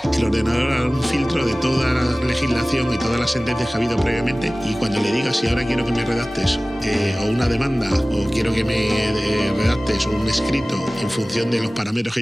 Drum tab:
HH |x-x-x-x-x-x-x-x-|x-x-x-x-x-x-x-x-|x-x-x-x-x-x-x-x-|
SD |----o-------o---|----o-------o---|----o-------o---|
BD |o------o--------|o-----o---o---o-|o------o--------|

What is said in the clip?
el ordenador hará un filtro de toda la legislación y todas las sentencias que ha habido previamente y cuando le digas si ahora quiero que me redactes eh, o una demanda o quiero que me eh, redactes un escrito en función de los parámetros que